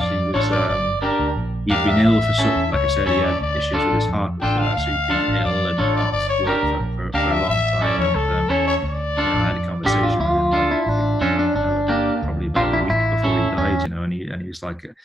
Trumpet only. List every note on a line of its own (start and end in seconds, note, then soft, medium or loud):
0.00 0.32 D5 medium
0.34 0.42 C#5 medium
0.51 0.67 D5 medium
0.69 1.00 D5 medium
1.02 1.34 A#4 medium
1.70 1.89 F5 loud
1.88 2.04 E5 medium
2.04 2.68 E5 medium
2.72 3.04 C#5 medium
3.06 3.25 C#5 medium
3.23 3.40 D5 medium
3.41 3.76 D5 medium
3.75 4.09 A4 medium
4.42 4.60 G5 medium
4.58 4.75 F5 medium
4.75 5.40 F5 medium
5.44 5.80 D5 medium
5.79 5.95 C#5 medium
5.95 6.11 D5 medium
6.12 6.28 D5 medium
6.29 6.45 C#5 medium
6.47 6.78 A#4 medium
7.14 7.33 F5 medium
7.31 7.48 E5 loud
7.49 7.85 E5 loud
7.83 7.98 D5 medium
7.99 8.17 C#5 medium
8.15 8.52 A4 medium
8.50 8.67 C#5 medium
8.67 8.75 C#5 medium
8.85 9.82 D5 medium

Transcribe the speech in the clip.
She was um, he'd been ill for so like I said he had issues with his heart before that, so he'd been ill and off work for for, for a long time. And um, you know I had a conversation with him like uh, probably about a week before he died. You know, and he and he was like